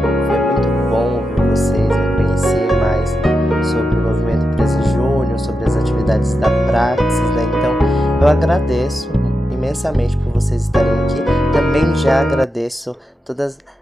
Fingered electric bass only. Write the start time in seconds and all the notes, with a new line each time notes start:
0.04 C#2
0.57 B1
1.37 F#1
1.77 G#1
2.18 F#1
2.71 F1
3.25 D#2
3.92 A#1
4.32 D#2
4.59 C#2
4.85 B1
5.66 B1
6.06 C#2
6.47 B1
7.00 A#1
7.81 C#2
8.21 D#2
8.61 C#2
9.14 B1
9.95 F#1
10.35 G#1
10.75 F#1
11.28 F1
11.83 D#2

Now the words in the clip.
Foi muito bom ouvir vocês, né, conhecer mais sobre o movimento Empresa Júnior, sobre as atividades da Praxis, né? Então, eu agradeço imensamente por vocês estarem aqui. Também já agradeço todas